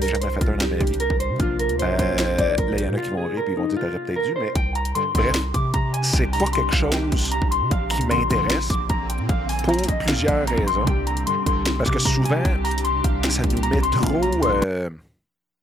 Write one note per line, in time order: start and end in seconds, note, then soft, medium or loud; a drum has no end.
0.00 0.39 C2 loud
0.00 0.75 C3 medium
0.00 0.76 G3 medium
0.00 0.77 D4 medium
0.00 0.77 G4 medium
0.00 0.19 A#4 medium
0.00 closed hi-hat soft
0.00 open hi-hat medium
0.08 closed hi-hat medium
0.15 closed hi-hat medium
0.21 0.38 C5 medium
0.21 closed hi-hat medium
0.41 0.79 C2 loud
0.41 0.58 F4 medium
0.41 kick medium
0.41 closed hi-hat medium
0.61 0.98 G4 medium
0.61 finger snap medium
0.61 snare loud
0.61 closed hi-hat medium
0.79 1.09 C2 loud
0.79 1.36 C3 medium
0.79 1.40 G3 medium
0.79 1.39 D4 soft
0.79 1.40 G4 medium
0.79 kick medium
0.79 closed hi-hat medium
0.87 closed hi-hat medium
0.94 closed hi-hat medium
1.00 1.17 A#4 medium
1.00 closed hi-hat medium
1.10 1.31 C2 loud
1.10 kick medium
1.20 1.37 C5 medium
1.20 closed hi-hat medium
1.30 1.39 C3 loud
1.37 1.71 A#1 loud
1.37 4.50 C3 medium
1.37 4.51 A#3 medium
1.37 4.52 D4 medium
1.37 1.57 F4 loud
1.37 kick loud
1.37 closed hi-hat medium
1.42 4.53 F4 medium
1.59 1.76 A#4 medium
1.59 closed hi-hat medium
1.69 1.86 D2 loud
1.69 closed hi-hat medium
1.79 1.96 C5 medium
1.79 closed hi-hat medium
1.84 1.98 A#1 loud
1.99 2.37 A#1 loud
1.99 2.36 C5 medium
1.99 kick loud
1.99 closed hi-hat medium
2.18 finger snap medium
2.18 snare loud
2.18 closed hi-hat medium
2.38 2.57 A#1 loud
2.38 2.56 D5 medium
2.38 kick medium
2.38 closed hi-hat medium
2.58 2.89 A#1 loud
2.58 2.75 A#4 medium
2.58 kick loud
2.58 closed hi-hat medium
2.78 2.95 G4 medium
2.78 closed hi-hat medium
2.88 2.97 A#2 loud
2.97 3.15 F4 loud
3.17 3.34 G#4 medium
3.37 3.54 A#4 medium
3.57 3.74 D#4 medium
3.77 4.14 F4 medium
4.16 4.33 A#4 medium
4.36 4.53 C5 medium
4.55 4.93 C2 loud
4.55 7.68 C3 medium
4.55 13.99 C4 medium
4.55 7.68 D4 medium
4.55 7.68 G4 loud
4.55 4.73 G5 loud
4.55 kick loud
4.55 closed hi-hat medium
4.75 4.93 A#5 medium
4.75 closed hi-hat medium
4.85 closed hi-hat medium
4.95 5.03 G2 medium
4.95 5.03 D3 medium
4.95 5.12 C6 medium
4.95 closed hi-hat medium
5.15 5.53 C2 loud
5.15 5.32 G2 medium
5.15 5.32 D3 loud
5.15 5.52 C6 medium
5.15 kick medium
5.15 closed hi-hat medium
5.34 finger snap medium
5.34 snare loud
5.34 closed hi-hat medium
5.54 5.73 C3 loud
5.54 5.71 D6 medium
5.54 kick medium
5.54 closed hi-hat medium
5.74 6.12 C3 loud
5.74 5.91 A#5 medium
5.74 kick loud
5.74 closed hi-hat medium
5.94 6.11 G#5 medium
5.94 closed hi-hat medium
6.13 6.70 C2 loud
6.13 6.31 G5 loud
6.13 kick loud
6.13 closed hi-hat medium
6.33 6.50 A#5 medium
6.33 closed hi-hat medium
6.33 open hi-hat medium
6.40 closed hi-hat medium
6.46 closed hi-hat medium
6.53 6.70 C6 medium
6.53 closed hi-hat medium
6.73 7.11 C2 loud
6.73 6.90 F5 medium
6.73 kick loud
6.73 closed hi-hat medium
6.92 7.29 G5 medium
6.92 finger snap medium
6.92 snare loud
6.92 closed hi-hat medium
7.12 7.41 C2 loud
7.12 kick medium
7.12 closed hi-hat medium
7.19 closed hi-hat medium
7.25 closed hi-hat medium
7.31 7.49 A#5 medium
7.31 closed hi-hat medium
7.42 7.63 C2 loud
7.42 kick medium
7.51 7.69 C6 medium
7.51 closed hi-hat medium
7.61 7.71 C3 loud
7.71 8.02 A#1 loud
7.71 10.84 D3 medium
7.71 10.84 A#3 medium
7.71 7.88 F5 loud
7.71 kick loud
7.71 closed hi-hat medium
7.91 8.08 A#5 medium
7.91 closed hi-hat medium
8.01 8.17 D2 loud
8.01 closed hi-hat medium
8.11 8.19 F2 loud
8.11 8.19 A#2 medium
8.11 8.19 D3 loud
8.11 8.28 C6 medium
8.11 closed hi-hat medium
8.16 8.30 A#1 loud
8.30 8.68 A#1 loud
8.30 8.47 F2 medium
8.30 8.47 A#2 loud
8.30 8.47 D3 loud
8.30 8.68 C6 medium
8.30 kick loud
8.30 closed hi-hat medium
8.50 finger snap medium
8.50 snare loud
8.50 closed hi-hat medium
8.70 8.89 A#1 loud
8.70 8.87 D6 medium
8.70 kick loud
8.70 closed hi-hat medium
8.89 9.21 A#1 loud
8.89 9.07 A#5 medium
8.89 kick loud
8.89 closed hi-hat medium
9.09 9.27 G5 medium
9.09 closed hi-hat medium
9.19 9.29 A#2 loud
9.29 9.86 A#1 loud
9.29 9.46 F5 loud
9.29 kick loud
9.29 closed hi-hat medium
9.49 9.66 G#5 medium
9.49 closed hi-hat medium
9.49 open hi-hat medium
9.59 closed hi-hat medium
9.69 9.86 A#5 medium
9.69 closed hi-hat soft
9.74 closed hi-hat medium
9.79 closed hi-hat medium
9.84 closed hi-hat medium
9.88 10.20 A#1 loud
9.88 10.06 D#5 medium
9.88 kick loud
9.88 closed hi-hat medium
10.08 10.45 F5 medium
10.08 finger snap medium
10.08 snare loud
10.08 closed hi-hat medium
10.18 10.27 F2 loud
10.28 10.56 A#1 loud
10.28 kick loud
10.28 closed hi-hat medium
10.47 10.65 A#5 medium
10.47 closed hi-hat medium
10.58 10.86 A#1 loud
10.58 kick medium
10.67 10.84 C6 medium
10.67 closed hi-hat medium
10.84 11.25 C2 loud
10.84 13.38 C3 medium
10.84 14.00 C3 medium
10.84 13.39 G3 medium
10.84 14.64 D4 medium
10.84 13.40 D4 medium
10.84 14.00 G4 loud
10.84 11.04 G5 loud
10.84 kick loud
10.84 closed hi-hat medium
10.89 13.41 G4 medium
11.07 11.24 A#5 medium
11.07 closed hi-hat medium
11.17 closed hi-hat medium
11.27 11.35 G2 medium
11.27 11.35 D3 medium
11.27 11.44 C6 medium
11.27 closed hi-hat medium
11.46 11.84 C2 loud
11.46 11.63 G2 medium
11.46 11.63 D3 loud
11.46 11.83 C6 medium
11.46 kick loud
11.46 closed hi-hat medium
11.66 finger snap medium
11.66 snare loud
11.66 closed hi-hat medium
11.86 12.05 C3 loud
11.86 12.03 D6 medium
11.86 kick loud
11.86 closed hi-hat medium
12.05 12.43 C3 loud
12.05 12.22 A#5 medium
12.05 kick loud
12.05 closed hi-hat medium
12.25 12.42 G#5 medium
12.25 closed hi-hat medium
12.45 13.02 C2 loud
12.45 12.62 G5 loud
12.45 kick loud
12.45 closed hi-hat medium
12.65 12.82 A#5 medium
12.65 closed hi-hat medium
12.65 open hi-hat medium
12.71 closed hi-hat medium
12.78 closed hi-hat medium
12.84 13.02 C6 medium
12.84 closed hi-hat medium
13.04 13.42 C2 loud
13.04 13.21 F5 medium
13.04 kick loud
13.04 closed hi-hat medium
13.24 13.61 G5 medium
13.24 finger snap medium
13.24 snare loud
13.24 closed hi-hat medium
13.43 13.72 C2 loud
13.43 13.99 C3 medium
13.43 14.03 G3 medium
13.43 14.02 D4 medium
13.43 14.03 G4 medium
13.43 kick medium
13.43 closed hi-hat medium
13.50 closed hi-hat medium
13.57 closed hi-hat medium
13.63 13.80 A#5 medium
13.63 closed hi-hat medium
13.73 13.95 C2 loud
13.73 kick medium
13.83 14.00 C6 medium
13.83 closed hi-hat medium
13.93 14.02 C3 loud
14.00 14.34 A#1 loud
14.00 14.64 C3 medium
14.00 14.64 A#3 medium
14.00 14.64 C4 medium
14.00 14.64 D4 medium
14.00 14.20 F5 loud
14.00 kick loud
14.00 closed hi-hat medium
14.05 14.64 F4 medium
14.22 14.40 A#5 medium
14.22 closed hi-hat medium
14.32 14.49 D2 loud
14.32 closed hi-hat medium
14.42 14.51 F2 medium
14.42 14.51 A#2 medium
14.42 14.51 D3 loud
14.42 14.59 C6 medium
14.42 closed hi-hat medium
14.47 14.61 A#1 loud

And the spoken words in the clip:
ai jamais fait un dans ma vie. Euh, là, il y en a qui vont rire et ils vont dire t'aurais peut-être dû, mais bref, c'est pas quelque chose qui m'intéresse pour plusieurs raisons. Parce que souvent, ça nous met trop. Euh,